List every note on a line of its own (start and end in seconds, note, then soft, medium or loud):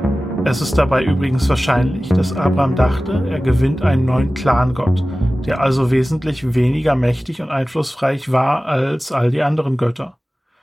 0.00 5.18 A#1 medium
0.00 0.16 C#2 medium
0.38 0.59 F#2 medium
0.73 0.85 C#2 medium
1.07 1.28 F#2 medium
1.42 1.62 C#2 medium
1.76 1.97 C2 medium
2.11 2.23 F#2 medium
2.45 2.58 F#2 medium
2.80 2.92 C#2 medium
3.14 3.35 F#2 medium
3.49 3.61 C#2 medium
3.83 4.04 F#2 medium
4.18 4.38 C#2 medium
4.52 4.73 C2 medium
4.87 4.99 F#2 medium
5.21 5.53 A#1 medium
5.21 7.24 A#1 medium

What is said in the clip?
Es ist dabei übrigens wahrscheinlich, dass Abraham dachte, er gewinnt einen neuen Clan-Gott, der also wesentlich weniger mächtig und einflussreich war als all die anderen Götter.